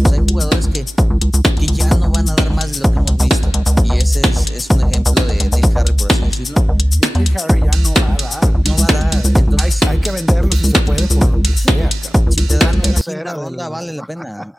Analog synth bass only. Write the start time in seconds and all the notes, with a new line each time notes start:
0.17 C#2
0.41 G#1
0.64 C#2
1.10 C#2
1.22 C#2
1.34 C#2
1.57 C#2
1.68 C#2
1.80 C#2
2.03 C#2
2.27 G#1
2.50 C#2
2.96 C#2
3.08 C#2
3.20 C#2
3.43 C#2
3.54 C#2
3.66 C#2
3.90 C#2
4.13 G#1
4.36 C#2
4.83 C#2
4.94 C#2
5.06 C#2
5.29 C#2
5.40 C#2
5.52 C#2
5.75 C#2
5.99 G#1
6.22 C#2
6.69 C#2
6.92 D#2
7.15 E2
7.26 C#2
7.62 C#2
7.85 G#1
8.08 C#2
8.55 C#2
8.66 C#2
8.78 C#2
9.01 C#2
9.12 C#2
9.24 C#2
9.47 C#2
9.71 G#1
9.94 C#2
10.41 C#2
10.52 C#2
10.64 C#2
10.87 C#2
10.98 C#2
11.10 C#2
11.34 C#2
11.57 G#1
11.80 C#2
12.27 C#2
12.38 C#2
12.50 C#2
12.73 C#2
12.84 C#2
12.96 C#2